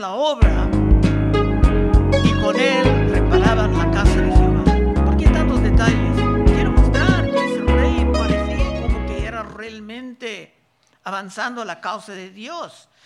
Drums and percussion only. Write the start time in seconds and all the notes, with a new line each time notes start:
0.42 kick, closed hi-hat
0.73 closed hi-hat
0.91 kick
1.03 snare, closed hi-hat
1.34 closed hi-hat
1.63 kick, closed hi-hat
1.93 kick, closed hi-hat
2.24 snare, closed hi-hat
2.53 closed hi-hat
2.84 closed hi-hat
3.14 closed hi-hat
3.44 snare, closed hi-hat
3.75 closed hi-hat
4.04 kick, closed hi-hat
4.35 kick, closed hi-hat
4.66 snare, closed hi-hat
4.96 closed hi-hat
5.26 kick, closed hi-hat
5.56 closed hi-hat
5.74 kick
5.86 snare, closed hi-hat
6.17 closed hi-hat
6.46 kick, closed hi-hat
6.77 kick, closed hi-hat
7.08 snare, closed hi-hat
7.38 closed hi-hat
7.68 closed hi-hat
7.98 closed hi-hat
8.29 snare, closed hi-hat
8.59 kick, closed hi-hat
8.88 kick, closed hi-hat
9.19 kick, closed hi-hat
9.49 snare, closed hi-hat
9.79 closed hi-hat